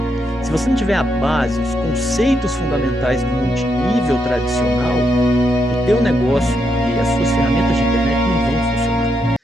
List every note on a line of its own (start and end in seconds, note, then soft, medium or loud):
0.00 3.36 A#1 medium
0.00 3.37 A#2 soft
0.00 3.37 C#4 soft
0.00 0.45 F4 soft
0.00 0.44 A#4 soft
0.48 6.32 F#4 soft
0.48 3.40 C#5 soft
2.70 3.77 B4 soft
3.40 6.32 B1 medium
3.40 4.09 B1 soft
3.40 6.32 B2 soft
3.40 6.28 B3 soft
3.40 6.32 D#5 soft
3.78 5.92 B4 soft
5.96 8.11 C#5 soft
6.32 9.23 A#1 medium
6.32 7.01 A#1 soft
6.32 9.21 A#2 soft
6.32 9.24 C#4 soft
6.32 9.21 A#4 soft
6.32 9.21 F5 soft
9.24 9.36 A#1 soft
9.24 9.36 A#1 medium
9.24 9.36 A#2 medium
9.24 9.36 C#4 soft
9.24 9.36 A#4 soft
9.24 9.36 F5 soft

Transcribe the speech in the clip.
Se você não tiver a base, os conceitos fundamentais do multinível tradicional, o teu negócio e as suas ferramentas de internet não vão funcionar.